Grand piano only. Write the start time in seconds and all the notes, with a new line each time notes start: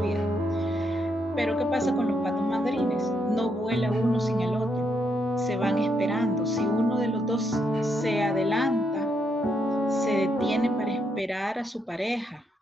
Already playing: F#2
1.81 F#3 G#3 C#4
2.77 F#3 G#3 C#4
3.71 B2
5.62 A3 B3 D4
6.57 A3 B3 D4
7.52 D3
9.43 A3 C#4 F#4
10.38 C#4 D4 F#4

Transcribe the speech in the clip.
vida. Pero ¿qué pasa con los patos mandarines? No vuela uno sin el otro, se van esperando. Si uno de los dos se adelanta, se detiene para esperar a su pareja,